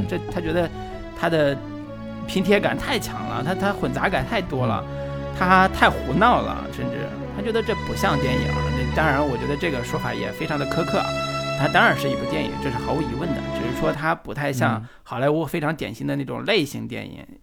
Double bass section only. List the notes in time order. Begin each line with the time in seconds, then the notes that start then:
Already playing: G#1
1.87 A1
3.81 B1
4.72 C#2
7.55 D2
9.41 B1
10.42 C#2
13.24 C#2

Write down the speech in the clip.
嗯这他觉得他的拼贴感太强了，他他混杂感太多了，他太胡闹了，甚至他觉得这不像电影。那当然，我觉得这个说法也非常的苛刻啊。它当然是一部电影，这是毫无疑问的，只是说它不太像嗯好莱坞非常典型的那种类型电影，